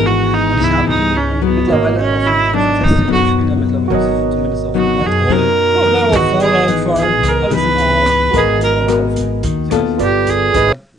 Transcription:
Already playing: upright bass G#1, nylon-string guitar G#2 E3 B3 D#4, tine electric piano B3 E4 G#4
0.06 viola F#4
0.34 viola D#4
0.59 upright bass C#2, nylon-string guitar G#2 E3 B3 D#4
0.64 viola E4
0.87 upright bass C#2, viola D#4
1.17 viola C#4
1.41 nylon-string guitar F#3 B3 D#4, viola B3
1.67 upright bass G#1, nylon-string guitar B2, tine electric piano F#4 A#4 C#5
1.72 viola A#3, tine electric piano D#5
1.99 viola C#4
2.27 viola E4
2.53 nylon-string guitar F#3 B3 D#4, viola D4
2.80 upright bass F#2, nylon-string guitar B2, viola D#4
3.08 upright bass F#2, nylon-string guitar F#3 B3 D#4
3.12 viola F#4
3.88 upright bass G#1, nylon-string guitar B2 F#3 B3 D#4, tine electric piano F#4 A#4
3.92 tine electric piano C#5 D#5
4.74 nylon-string guitar F#3 B3 D#4, viola F#4
5.01 upright bass F#2, nylon-string guitar B2
5.06 viola G#4
5.29 upright bass F#2, nylon-string guitar F#3 B3 D#4
5.33 viola A#4
5.85 nylon-string guitar E3 B3 D#4
6.11 upright bass G#1, nylon-string guitar G#2, tine electric piano G#4 B4 D#5, kick, cross-stick, closed hi-hat
6.15 viola F#4
6.40 viola G#4, closed hi-hat
6.68 nylon-string guitar E3 B3 D#4, closed hi-hat
6.95 viola G#4, kick, closed hi-hat
7.23 upright bass C#2, nylon-string guitar G#2, kick, cross-stick, closed hi-hat
7.28 viola A#4
7.50 upright bass C#2, nylon-string guitar E3 B3 D#4, closed hi-hat
7.55 viola B4
7.78 closed hi-hat
8.06 kick, cross-stick, closed hi-hat
8.31 upright bass G#1, nylon-string guitar G#3 B3 F#4 A#4, tine electric piano F#4 A#4, kick, closed hi-hat
8.36 viola G#4, tine electric piano D#5
8.61 viola A#4, closed hi-hat
8.88 nylon-string guitar B3 F#4 A#4, cross-stick, closed hi-hat
9.16 kick, closed hi-hat
9.43 upright bass D#2, nylon-string guitar D#3, kick, closed hi-hat
9.71 upright bass D#2, nylon-string guitar B3 F4 A4, cross-stick, closed hi-hat
9.97 upright bass G1, tine electric piano F4 A4 B4 D5, closed hi-hat
10.03 viola G4
10.27 viola G#4, kick, closed hi-hat
10.53 upright bass G#1, nylon-string guitar G#3 D#4 E4 B4, tine electric piano G#4 B4 D#5, kick, cross-stick, closed hi-hat

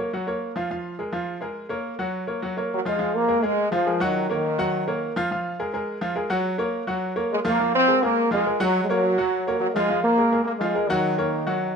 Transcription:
0.00 upright piano C#5
0.13 upright piano F#3 F#4 F#5
0.27 upright piano A#3 A#4 C#5
0.56 upright piano F3 F4 F5
0.71 upright piano F3 F4 F5
0.99 upright piano G#3 G#4 A#4
1.13 upright piano F3 F4 F5
1.41 upright piano G#3 G#4 A#4
1.69 upright piano A#3 A#4 C#5
1.99 upright piano F#3 F#4 F#5
2.27 upright piano A#3 A#4 C#5
2.42 upright piano F#3 F#4 F#5
2.57 upright piano A#3 A#4 C#5
2.73 trombone section F#3
2.85 upright piano F3 F4 F5, trombone section G#3
2.99 upright piano F3 F4 F5
3.15 trombone section A#3
3.28 upright piano G#3 G#4 A#4
3.42 upright piano G#3 G#4 A#4, trombone section G#3
3.72 trombone section F3, upright piano F3 F4 F5
3.87 upright piano G#3 G#4 A#4
4.00 trombone section D#3, upright piano F#3 F#4 F#5
4.30 trombone section D#3, upright piano A#3 A#4 C#5
4.58 upright piano F#3 F#4 F#5
4.88 upright piano A#3 A#4 C#5
5.16 upright piano F3 F4 F5
5.31 upright piano F3 F4 F5
5.60 upright piano G#3 G#4 A#4
5.73 upright piano G#3 G#4 A#4
6.01 upright piano F3 F4 F5
6.16 upright piano G#3 G#4 A#4
6.30 upright piano F#3 F#4 F#5
6.58 upright piano A#3 A#4 C#5
6.87 upright piano F#3 F#4 F#5
7.16 upright piano A#3 A#4 C#5
7.31 trombone section G#3
7.45 upright piano F3 F4 F5, trombone section A#3
7.60 upright piano F3 F4 F5
7.74 trombone section C4
7.88 upright piano G#3 G#4 A#4
8.02 upright piano G#3 G#4 A#4, trombone section A#3
8.31 upright piano F3 F4 F5, trombone section G#3
8.46 upright piano G#3 G#4 A#4
8.60 upright piano F#3 F#4 F#5, trombone section F#3
8.83 trombone section G#3
8.88 trombone section F#3, upright piano A#3 A#4 C#5
9.18 upright piano F#3 F#4 F#5
9.47 upright piano A#3 A#4 C#5
9.59 trombone section F#3
9.74 upright piano F3 F4 F5, trombone section G#3
9.90 upright piano F3 F4 F5
10.02 trombone section A#3
10.17 upright piano G#3 G#4 A#4
10.32 upright piano G#3 G#4 A#4
10.44 trombone section A#3
10.58 upright piano F3 F4 F5, trombone section G#3
10.75 upright piano G#3 G#4 A#4
10.88 trombone section D#3, upright piano F#3 F#4 F#5
11.18 upright piano A#3 A#4 C#5
11.47 upright piano F#3 F#4 F#5

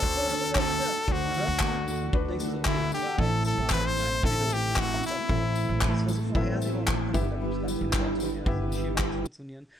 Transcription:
Already playing: steel-string acoustic guitar A3 D4 F#4 A4, felt piano F#4 A4, trumpet A4
0.00 upright bass D2, felt piano D4 F#4 C5, kick
0.15 steel-string acoustic guitar D4 F#4 A4
0.27 steel-string acoustic guitar A3 D4 F#4 A4, tambourine
0.55 steel-string acoustic guitar D3 A3 D4 F#4 A4, trumpet A4, kick, clap
0.81 steel-string acoustic guitar A3 D4 F#4 A4, tambourine
0.95 steel-string acoustic guitar D4 F#4
1.08 upright bass D2, steel-string acoustic guitar D3 A3 D4 F#4 A4, felt piano D4 F#4 C5, kick
1.12 trumpet F#4
1.34 tambourine
1.48 upright bass D2
1.59 steel-string acoustic guitar D3 A3 D4 F#4 A4, kick, clap
1.86 steel-string acoustic guitar A3 D4 F#4 A4, tambourine
2.13 upright bass D2, felt piano D4 F#4 B4, kick
2.25 steel-string acoustic guitar D4 F#4 A4
2.39 steel-string acoustic guitar A3 D4 F#4 A4, tambourine
2.52 steel-string acoustic guitar D4 F#4 A4
2.65 steel-string acoustic guitar D3 A3 D4 F#4 A4, trumpet E4, kick, clap
2.91 steel-string acoustic guitar A3 D4 F#4 A4, trumpet G4, tambourine
3.04 steel-string acoustic guitar D4 F#4 A4
3.17 upright bass A1, steel-string acoustic guitar A2 E3 A3 C4 E4 A4, felt piano C4 E4 A4 E5, trumpet A4, kick
3.45 trumpet A4, tambourine
3.57 upright bass A1, steel-string acoustic guitar A3 C4 E4 A4
3.70 steel-string acoustic guitar A2 E3 A3 C4 E4 A4, trumpet B4, kick, clap
3.86 trumpet C5
3.97 steel-string acoustic guitar A3 C4 E4 A4, tambourine
4.11 steel-string acoustic guitar A3 C4 E4 A4
4.23 upright bass A1, felt piano C4 E4 A4 E5, trumpet A4, kick
4.38 steel-string acoustic guitar A3 C4 E4 A4
4.50 steel-string acoustic guitar A3 C4 E4, trumpet G4, tambourine
4.76 steel-string acoustic guitar A2 E3 A3 C4 E4 A4, trumpet F#4, kick, clap
5.03 steel-string acoustic guitar A3 C4 E4 A4, trumpet E4, tambourine
5.17 steel-string acoustic guitar A3 C4 E4 A4
5.29 upright bass A1, steel-string acoustic guitar A2 E3 A3 C4 E4 A4, felt piano C4 E4 A4 E5, kick
5.55 tambourine
5.69 upright bass A1, steel-string acoustic guitar A3 C4 E4 A4
5.81 steel-string acoustic guitar A2 E3 A3 C4 E4, kick, clap
5.86 steel-string acoustic guitar A4
6.08 steel-string acoustic guitar A3 C4 E4, tambourine
6.13 steel-string acoustic guitar A4
6.24 steel-string acoustic guitar A3 C4 E4 A4
6.34 upright bass A1, felt piano B3 E4 A4 E5, kick
6.41 felt piano C4
6.49 steel-string acoustic guitar A3 C4 E4 A4
6.62 steel-string acoustic guitar A3 C4 E4 A4, tambourine
6.87 steel-string acoustic guitar A2 E3 A3 C4 E4 A4, kick, clap
7.13 upright bass G1, steel-string acoustic guitar G3 E4 G4 B4, felt piano B3 E4 G4 E5, kick, tambourine
7.27 steel-string acoustic guitar E4 G4 B4
7.40 steel-string acoustic guitar G3 E4 G4 B4
7.68 tambourine
7.79 upright bass G1, steel-string acoustic guitar E4 G4 B4
7.93 steel-string acoustic guitar G3 E4 G4 B4, kick, clap
8.19 steel-string acoustic guitar G3 E4 G4 B4, tambourine
8.32 steel-string acoustic guitar E4 G4 B4
8.46 upright bass G1, felt piano B3 E4 G4 E5, kick
8.58 steel-string acoustic guitar E4 G4 B4
8.71 steel-string acoustic guitar G3 E4 G4 B4, tambourine
8.98 steel-string acoustic guitar G3 E4 G4 B4, kick, clap
9.24 steel-string acoustic guitar G3 E4

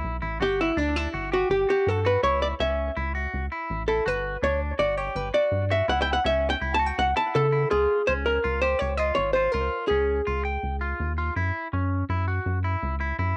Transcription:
Already playing: clean electric guitar E4, hollow-body jazz guitar A4
0.04 analog synth bass B1
0.22 analog synth bass A1, clean electric guitar E4
0.40 analog synth bass G1, clean electric guitar F#4, hollow-body jazz guitar G4
0.61 hollow-body jazz guitar E4
0.77 analog synth bass D2, clean electric guitar D4, hollow-body jazz guitar D4
0.96 hollow-body jazz guitar E4
1.14 analog synth bass G1, clean electric guitar F#4
1.32 hollow-body jazz guitar F#4, clean electric guitar G4
1.50 analog synth bass G1, hollow-body jazz guitar G4
1.69 clean electric guitar F#4, hollow-body jazz guitar G4
1.87 analog synth bass G2, hollow-body jazz guitar A4
2.05 clean electric guitar F#4, hollow-body jazz guitar B4
2.23 analog synth bass C#2, clean electric guitar E4, hollow-body jazz guitar C#5
2.42 hollow-body jazz guitar D5
2.60 analog synth bass C#2, clean electric guitar C#4, hollow-body jazz guitar E5
2.96 analog synth bass C#2, clean electric guitar E4
3.15 clean electric guitar F#4
3.34 analog synth bass C#2
3.52 clean electric guitar E4
3.70 analog synth bass A1
3.88 clean electric guitar E4, hollow-body jazz guitar A4
4.06 analog synth bass G1, clean electric guitar F#4, hollow-body jazz guitar B4
4.43 analog synth bass D2, clean electric guitar D4, hollow-body jazz guitar C#5
4.79 analog synth bass G1, clean electric guitar F#4, hollow-body jazz guitar D5
4.97 clean electric guitar G4, hollow-body jazz guitar C#5
5.15 analog synth bass G1, hollow-body jazz guitar B4
5.34 clean electric guitar F#4, hollow-body jazz guitar D5
5.51 analog synth bass G2
5.70 clean electric guitar F#4, hollow-body jazz guitar E5
5.88 analog synth bass C#2, clean electric guitar E4, hollow-body jazz guitar F#5
6.02 hollow-body jazz guitar G5
6.13 hollow-body jazz guitar F#5
6.24 analog synth bass C#2, clean electric guitar C#4, hollow-body jazz guitar E5
6.50 hollow-body jazz guitar G5
6.61 analog synth bass C#2, clean electric guitar E4
6.74 hollow-body jazz guitar A5
6.79 clean electric guitar F#4
6.86 hollow-body jazz guitar G5
6.98 analog synth bass C#2, hollow-body jazz guitar F#5
7.16 clean electric guitar E4, hollow-body jazz guitar A5
7.35 analog synth bass C#3, hollow-body jazz guitar A4
7.53 clean electric guitar E4
7.71 analog synth bass C#2, clean electric guitar F4, hollow-body jazz guitar G#4
8.07 analog synth bass C#2, clean electric guitar C#4, hollow-body jazz guitar C5
8.26 hollow-body jazz guitar A#4
8.44 analog synth bass C#2, clean electric guitar F4
8.62 clean electric guitar G4, hollow-body jazz guitar C5
8.79 analog synth bass C#2, hollow-body jazz guitar C#5
8.98 clean electric guitar F4, hollow-body jazz guitar D#5
9.15 analog synth bass G#1, hollow-body jazz guitar C#5
9.33 clean electric guitar F4, hollow-body jazz guitar C5
9.52 analog synth bass C#2, clean electric guitar F4, hollow-body jazz guitar A#4
9.88 analog synth bass C#2, clean electric guitar C#4, hollow-body jazz guitar G#4
10.27 analog synth bass C#2, clean electric guitar F4
10.45 clean electric guitar G5
10.63 analog synth bass C#2
10.81 clean electric guitar F4
11.00 analog synth bass D#2
11.18 clean electric guitar F4
11.36 analog synth bass F#2, clean electric guitar E4
11.73 analog synth bass F#2, clean electric guitar C#4
12.09 analog synth bass F#2, clean electric guitar E4
12.28 clean electric guitar F#4
12.46 analog synth bass F#2
12.64 clean electric guitar E4
12.83 analog synth bass C#2
13.00 clean electric guitar E4
13.19 analog synth bass F#2, clean electric guitar E4

